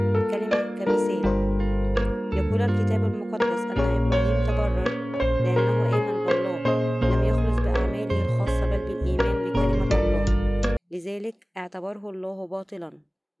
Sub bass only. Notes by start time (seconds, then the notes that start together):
Already playing: G2
1.24 G1
2.32 D2
2.50 G2
3.77 A#1
5.22 A#1
5.39 A#2
7.02 A#1
8.11 F2
8.29 A#2
8.47 A#1
8.83 C2
9.01 C2
9.19 A#1
9.55 F#1
9.91 G1